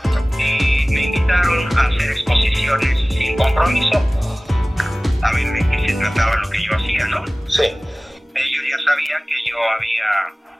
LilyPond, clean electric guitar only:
\new Staff \with { instrumentName = "Clean electric guitar" } { \time 4/4 \key a \dorian \tempo 4 = 108 <e' g' a' c''>16 r16 <e' g' a' c''>8. r8. <e' g' a' c''>8 r16 <e' g' a' c''>8. r8 | <e' g' a' c''>16 r16 <e' g' a' c''>8. r8. <e' g' a' c''>8 r16 <e' g' a' c''>8. r8 | <fis' g' a' b'>16 r16 <fis' g' a' b'>8. r8. <fis' g' a' b'>8 r16 <fis' g' a' b'>8. r8 | <fis' g' a' b'>16 r16 <fis' g' a' b'>8. r8. <fis' g' a' b'>8 r16 <fis' g' a' b'>8. r8 | }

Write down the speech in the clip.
Y me invitaron a hacer exposiciones sin compromiso, a ver de qué se trataba lo que yo hacía, ¿no? Sí. Ellos ya sabían que yo había